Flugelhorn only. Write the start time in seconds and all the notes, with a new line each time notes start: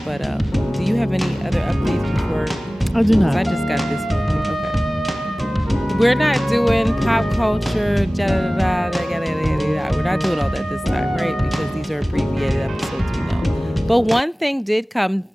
3.46 F5
4.11 D#5
5.40 C5
5.66 A#4
5.72 B4
6.36 C#5
6.87 D#5
8.29 F5
8.61 D#5
8.93 C#5
9.25 C5
9.58 C#5
9.91 D#5
10.55 D#5
10.88 F#5
11.21 D#5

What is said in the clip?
But um, do you have any other updates before? I do not. I just got this one thing. Okay, we're not doing pop culture. Da da da da da da da da. da. We're not doing all that this time, right? Because these are abbreviated episodes. We know. But one thing did come.